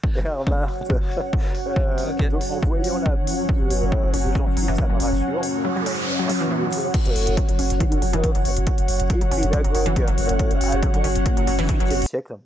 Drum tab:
CC |----------------|----------------|----------------|----------------|
HH |--o---o---o---o-|--o---o---o---o-|--o---o---o---o-|--o---o---o---o-|
BD |o---o---o---o---|o---o---o---o---|o---o---o---o---|----------------|

CC |x---------------|----------------|----------------|
HH |xxoxxxoxxxoxxxox|xxoxxxoxxxoxxxox|xxoxxxoxxxoxxxox|
BD |o---o---o---o---|o---o---o---o---|o---o---o---o---|